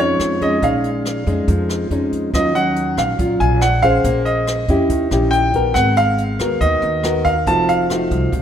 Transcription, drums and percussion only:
0.20 cross-stick, closed hi-hat
0.41 kick, closed hi-hat
0.62 kick, closed hi-hat
0.84 closed hi-hat
1.05 cross-stick, closed hi-hat
1.27 kick, closed hi-hat
1.48 kick, closed hi-hat
1.69 cross-stick, closed hi-hat
1.91 closed hi-hat
2.12 kick, closed hi-hat
2.34 kick, cross-stick, closed hi-hat
2.55 closed hi-hat
2.76 closed hi-hat
2.97 cross-stick, closed hi-hat
3.19 kick, closed hi-hat
3.40 closed hi-hat
3.61 cross-stick, closed hi-hat
3.83 kick, closed hi-hat
4.04 kick, closed hi-hat
4.26 closed hi-hat
4.47 cross-stick, closed hi-hat
4.68 kick, closed hi-hat
4.90 kick, closed hi-hat
5.11 cross-stick, closed hi-hat
5.33 closed hi-hat
5.54 kick, closed hi-hat
5.75 kick, cross-stick, closed hi-hat
5.96 closed hi-hat
6.18 closed hi-hat
6.39 cross-stick, closed hi-hat
6.61 kick, closed hi-hat
6.82 closed hi-hat
7.03 cross-stick, closed hi-hat
7.25 kick, closed hi-hat
7.47 kick, closed hi-hat
7.69 closed hi-hat
7.90 cross-stick, closed hi-hat
8.11 kick, closed hi-hat
8.32 kick, closed hi-hat

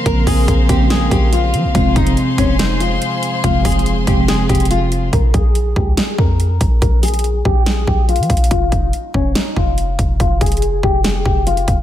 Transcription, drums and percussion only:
0.06 kick, closed hi-hat
0.27 kick, open hi-hat
0.48 kick, closed hi-hat
0.69 kick, closed hi-hat
0.90 snare, closed hi-hat
1.11 kick, closed hi-hat
1.33 closed hi-hat
1.54 closed hi-hat
1.75 kick, closed hi-hat
1.96 kick, closed hi-hat
2.07 closed hi-hat
2.17 closed hi-hat
2.38 kick, closed hi-hat
2.59 snare, closed hi-hat
2.80 closed hi-hat
3.02 closed hi-hat
3.23 closed hi-hat
3.44 kick, closed hi-hat
3.65 kick, closed hi-hat, open hi-hat
3.72 closed hi-hat
3.79 closed hi-hat
3.86 closed hi-hat
4.07 kick, closed hi-hat
4.28 snare, closed hi-hat
4.49 kick, closed hi-hat
4.55 closed hi-hat
4.60 closed hi-hat
4.65 closed hi-hat
4.71 closed hi-hat
4.92 closed hi-hat
5.13 kick, closed hi-hat
5.34 kick, closed hi-hat
5.55 closed hi-hat
5.76 kick
5.97 snare, closed hi-hat
6.18 kick
6.40 closed hi-hat
6.61 kick, closed hi-hat
6.82 kick, closed hi-hat
7.03 closed hi-hat, open hi-hat
7.08 closed hi-hat
7.14 closed hi-hat
7.19 closed hi-hat
7.24 closed hi-hat
7.45 kick
7.66 snare, closed hi-hat
7.87 kick
8.09 closed hi-hat
8.16 closed hi-hat
8.23 closed hi-hat
8.30 kick, closed hi-hat
8.37 closed hi-hat
8.44 closed hi-hat
8.51 kick, closed hi-hat
8.72 kick, closed hi-hat
8.93 closed hi-hat
9.14 kick
9.35 snare, closed hi-hat
9.56 kick
9.78 closed hi-hat
9.99 kick, closed hi-hat
10.20 kick, closed hi-hat
10.41 kick, closed hi-hat
10.46 closed hi-hat
10.52 closed hi-hat
10.57 closed hi-hat
10.62 closed hi-hat
10.83 kick
11.04 snare, closed hi-hat
11.26 kick
11.47 closed hi-hat
11.57 closed hi-hat
11.68 kick, closed hi-hat

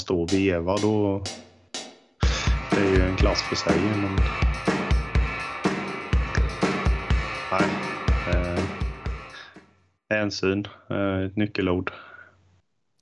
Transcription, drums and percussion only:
0.28 closed hi-hat
0.77 closed hi-hat
1.25 closed hi-hat
1.74 closed hi-hat
2.23 kick, crash
2.47 kick, tambourine
2.70 snare, tambourine, crash
2.83 snare, tambourine
2.94 kick, tambourine
3.07 tambourine
3.20 kick, crash
3.32 tambourine
3.44 tambourine
3.56 tambourine
3.69 snare, tambourine, crash
3.81 tambourine
3.93 tambourine
4.05 tambourine
4.18 kick, crash
4.42 kick
4.54 tambourine
4.65 snare, tambourine, crash
4.78 tambourine
4.91 kick, tambourine
5.03 tambourine
5.15 kick, crash
5.28 tambourine
5.40 tambourine
5.52 tambourine
5.64 snare, tambourine, crash
5.76 tambourine
5.88 tambourine
6.01 tambourine
6.13 kick, crash
6.37 kick, tambourine
6.49 tambourine
6.61 snare, tambourine, crash
6.85 kick, tambourine
6.99 tambourine
7.10 kick, crash
7.23 tambourine
7.35 tambourine
7.47 tambourine
7.58 snare, tambourine, crash
7.71 tambourine
7.83 tambourine
7.95 tambourine
8.07 kick, tambourine, crash
8.20 tambourine
8.32 kick
8.44 tambourine
8.56 snare, tambourine, crash
8.68 tambourine
8.80 kick, tambourine
8.94 tambourine
9.05 kick, tambourine, crash
9.18 tambourine
9.30 tambourine
9.54 snare, tambourine, crash
9.79 tambourine
9.92 tambourine

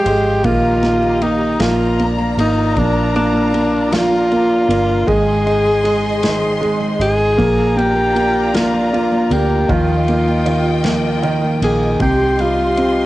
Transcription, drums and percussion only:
0.06 ride
0.44 kick, ride
0.83 snare, ride
1.22 ride
1.60 snare, ride
1.99 ride
2.39 ride
2.76 kick, ride
3.15 ride
3.54 ride
3.92 snare, ride
4.31 ride
4.70 ride
5.08 kick, ride
5.47 ride
5.85 ride
6.23 snare, ride
6.63 ride
7.01 ride
7.39 kick, ride
7.79 ride
8.16 ride
8.54 snare, ride
8.94 ride
9.31 ride
9.69 kick, ride
10.08 ride
10.46 ride
10.84 snare, ride
11.23 ride
11.62 ride
12.00 kick, ride
12.39 ride
12.77 ride

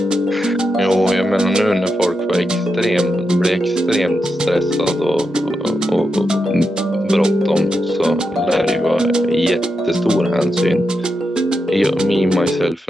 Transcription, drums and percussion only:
0.11 maracas
0.43 maracas
0.59 maracas
0.91 maracas
1.07 maracas
1.39 maracas
1.55 maracas
1.87 maracas
2.02 maracas
2.34 maracas
2.50 maracas
2.82 maracas
2.98 maracas
3.30 maracas
3.44 maracas
3.77 maracas
3.93 maracas
4.25 maracas
4.40 maracas
4.72 maracas
4.87 maracas
5.19 maracas
5.35 maracas
5.67 maracas
5.82 maracas
6.14 maracas
6.30 maracas
6.62 maracas
6.77 maracas
7.09 maracas
7.24 maracas
7.56 maracas
7.72 maracas
8.03 maracas
8.20 maracas
8.51 maracas
8.68 maracas
8.99 maracas
9.14 maracas
9.47 maracas
9.63 maracas
9.95 maracas
10.10 maracas
10.41 maracas
10.57 maracas
10.90 maracas
11.05 maracas
11.36 maracas
11.52 maracas
11.84 maracas
11.99 maracas
12.32 maracas
12.47 maracas

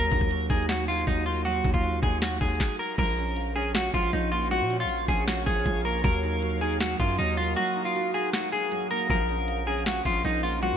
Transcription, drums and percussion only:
0.12 kick, closed hi-hat
0.21 kick
0.31 closed hi-hat
0.50 kick, closed hi-hat
0.56 closed hi-hat
0.63 closed hi-hat
0.69 snare, closed hi-hat
0.75 closed hi-hat
0.82 closed hi-hat
0.88 closed hi-hat
0.94 closed hi-hat
1.01 closed hi-hat
1.07 kick, closed hi-hat
1.26 closed hi-hat
1.45 closed hi-hat
1.65 kick, closed hi-hat
1.69 closed hi-hat
1.74 kick, closed hi-hat
1.79 closed hi-hat
1.84 closed hi-hat
2.03 kick, closed hi-hat
2.22 snare, closed hi-hat
2.41 kick, closed hi-hat
2.46 closed hi-hat
2.50 closed hi-hat
2.55 closed hi-hat
2.60 kick, snare
2.98 kick, closed hi-hat, crash
3.17 closed hi-hat
3.36 closed hi-hat
3.56 closed hi-hat
3.75 snare, closed hi-hat
3.94 kick, closed hi-hat
4.13 closed hi-hat
4.32 closed hi-hat
4.51 closed hi-hat
4.70 closed hi-hat
4.89 closed hi-hat
5.08 kick, open hi-hat
5.28 snare, closed hi-hat
5.47 kick, closed hi-hat
5.66 kick, closed hi-hat
5.85 closed hi-hat, open hi-hat
5.90 closed hi-hat
5.95 closed hi-hat
5.99 closed hi-hat
6.04 kick, closed hi-hat
6.23 closed hi-hat
6.42 closed hi-hat
6.61 closed hi-hat
6.80 snare, closed hi-hat
7.00 kick, closed hi-hat
7.19 closed hi-hat
7.38 closed hi-hat
7.57 closed hi-hat
7.76 closed hi-hat
7.95 closed hi-hat
8.14 open hi-hat
8.33 snare, closed hi-hat
8.52 closed hi-hat
8.72 closed hi-hat
8.91 closed hi-hat
8.97 closed hi-hat
9.03 closed hi-hat
9.10 kick, closed hi-hat
9.29 closed hi-hat
9.48 closed hi-hat
9.67 closed hi-hat
9.86 snare, closed hi-hat
10.05 kick, closed hi-hat
10.24 closed hi-hat
10.43 closed hi-hat
10.63 closed hi-hat

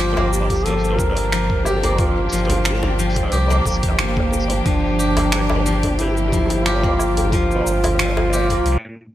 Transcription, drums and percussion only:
0.00 shaker
0.17 djembe slap, djembe bass, low woodblock
0.33 shaker
0.50 kick, open hi-hat, djembe slap, djembe tone, shaker
0.66 open hi-hat, shaker
0.84 shaker
0.99 kick, shaker
1.17 open hi-hat, djembe slap, shaker
1.32 finger snap, open hi-hat, shaker
1.50 kick
1.65 djembe tone, low woodblock, shaker
1.83 open hi-hat, djembe bass, shaker
1.98 kick, open hi-hat, shaker
2.33 shaker
2.49 open hi-hat, djembe slap, djembe bass, shaker
2.65 finger snap, open hi-hat, shaker
2.83 djembe slap, djembe bass
2.99 shaker
3.16 kick, open hi-hat, djembe slap, djembe tone, shaker
3.32 open hi-hat, shaker
3.49 djembe tone, shaker
3.66 kick, djembe tone, shaker
3.83 kick, open hi-hat, shaker
3.99 finger snap, open hi-hat, shaker
4.17 kick, djembe tone
4.32 djembe bass, shaker
4.50 open hi-hat, shaker
4.66 kick, open hi-hat, shaker
5.00 shaker
5.17 open hi-hat, djembe slap, djembe bass, low woodblock, shaker
5.32 finger snap, open hi-hat, shaker
5.49 djembe slap, djembe bass, low woodblock
5.66 shaker
5.83 kick, open hi-hat, djembe slap, djembe tone, shaker
5.99 open hi-hat, shaker
6.17 shaker
6.32 kick, shaker
6.50 open hi-hat, djembe slap, shaker
6.66 finger snap, open hi-hat, shaker
6.84 kick
6.99 djembe tone, low woodblock, shaker
7.17 open hi-hat, djembe bass, shaker
7.32 kick, open hi-hat, shaker
7.51 shaker
7.67 shaker
7.84 open hi-hat, djembe slap, djembe tone, djembe bass, low woodblock, shaker
7.99 finger snap, open hi-hat, shaker
8.17 djembe slap, djembe bass, low woodblock
8.33 shaker
8.50 kick, open hi-hat, djembe slap, djembe tone, shaker
8.66 open hi-hat, shaker

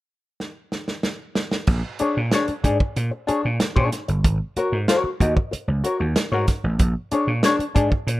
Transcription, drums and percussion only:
0.40 snare
0.72 snare
0.88 snare
1.03 snare
1.35 snare
1.51 snare
1.67 kick, crash
1.99 closed hi-hat
2.32 snare, closed hi-hat
2.48 closed hi-hat
2.64 kick, closed hi-hat
2.80 kick
2.96 closed hi-hat
3.28 closed hi-hat
3.60 snare, closed hi-hat
3.76 kick
3.92 snare, closed hi-hat
4.08 closed hi-hat
4.24 kick, closed hi-hat
4.56 closed hi-hat
4.88 snare, closed hi-hat
5.20 kick, closed hi-hat
5.37 kick
5.53 closed hi-hat
5.84 closed hi-hat
6.16 snare, closed hi-hat
6.47 kick, snare, closed hi-hat
6.79 kick, closed hi-hat
7.11 closed hi-hat
7.43 snare, closed hi-hat
7.60 closed hi-hat
7.76 kick, closed hi-hat
7.92 kick
8.08 closed hi-hat

